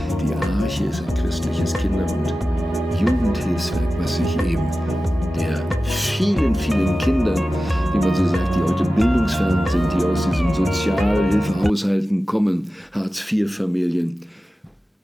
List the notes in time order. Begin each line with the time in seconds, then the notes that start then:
Already playing: D#2 D#3 F#3 C#4 F4
0.08 F#3 C#4 D#4 F4 A#4, mid tom, cabasa
0.27 cabasa
0.42 C#2, kick, cross-stick, high conga, cabasa
0.58 F#3 C#4 D#4 F4 C#5, cabasa
0.76 D#2, low conga, cabasa
0.93 high conga, cabasa
1.07 E2 E3 F#3 B3 D#4 E4 G#4 D#5, kick, cabasa
1.26 cabasa
1.42 low conga, cabasa
1.57 F#3 B3 D#4 E4 G#4, mid tom, high conga, cabasa
1.75 kick, cross-stick, cabasa
1.90 F#3 B3 D#4 E4 G#4, cabasa
2.08 high conga, cabasa
2.23 F#3 B3 D#4 E4 G#4, low conga, cabasa
2.41 E2, kick, cabasa
2.57 high conga, cabasa
2.72 F#3 B3 D#4 E4 G#4, cabasa
2.91 mid tom, cabasa
3.07 kick, cross-stick, high conga, cabasa
3.22 F#3 B3 D#4 E4 B4, cabasa
3.40 low conga, cabasa
3.56 high conga, cabasa
3.71 E2 F#3 B3 D#4 E4 G#4, kick, cabasa
3.91 cabasa
4.05 low conga, cabasa
4.21 F#3 B3 D#4 E4 G#4, mid tom, high conga, cabasa
4.39 kick, cross-stick, cabasa
4.54 F#3 B3 D#4 E4 G#4, cabasa
4.73 cabasa
4.87 F#3 B3 D#4 E4 G#4, low conga, cabasa
5.05 kick, cabasa
5.22 high conga, cabasa
5.36 F#3 B3 D#4 E4 G#4, mid tom, cabasa
5.56 cabasa
5.70 G#2, kick, cross-stick, high conga, cabasa
5.86 F#3 B3 D#4 E4 B4, cabasa
6.04 low conga, cabasa
6.21 high conga, cabasa
6.35 D#2 D#3 F#3 C#4 D#4 F4 A#4 C#5, kick, cabasa
6.54 cabasa
6.70 D#5, low conga, cabasa
6.85 F#3 C#4 D#4 F4 A#4, mid tom, high conga, cabasa
7.02 kick, cross-stick, cabasa
7.19 F#3 C#4 D#4 F4 A#4, cabasa
7.35 C#5, high conga, cabasa
7.51 F#3 C#4 D#4 F4 A#4, low conga, cabasa
7.68 C#5, kick, cabasa
7.84 high conga, cabasa
8.00 F#3 C#4 D#4 F4 A#4 D#5, cabasa
8.17 F#2, mid tom, cabasa
8.34 C#5, kick, cross-stick, high conga, cabasa
8.49 F#3 C#4 D#4 F4 C#5, cabasa
8.67 low conga, cabasa
8.84 high conga, cabasa
8.98 D#2 F#3 C#4 D#4 F4 A#4 F5, kick, cabasa
9.17 cabasa
9.33 F5, low conga, cabasa
9.48 F#3 C#4 D#4 F4 A#4, mid tom, high conga, cabasa
9.66 D#5, kick, cross-stick, cabasa
9.81 F#3 C#4 D#4 F4 A#4, cabasa
10.00 cabasa
10.14 F#3 C#4 D#4 F4 A#4, low conga, cabasa
10.31 C#5, kick, cabasa
10.48 high conga, cabasa
10.63 F#3 C#4 D#4 F4 A#4, mid tom, cabasa
10.83 cabasa
10.97 C#2 A#4, kick, cross-stick, high conga, cabasa
11.13 F#3 C#4 D#4 F4 C#5, cabasa
11.31 D#2, low conga, cabasa
11.47 high conga, cabasa
11.62 E2 E3 F#3 B3 D#4 E4 G#4 F#5, kick, cabasa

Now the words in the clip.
Die Arche ist ein christliches Kinder- und Jugendhilfswerk, was sich eben der vielen, vielen Kindern, wie man so sagt, die heute bildungsfern sind, die aus diesen Sozialhilfehaushalten kommen, Hartz-IV-Familien.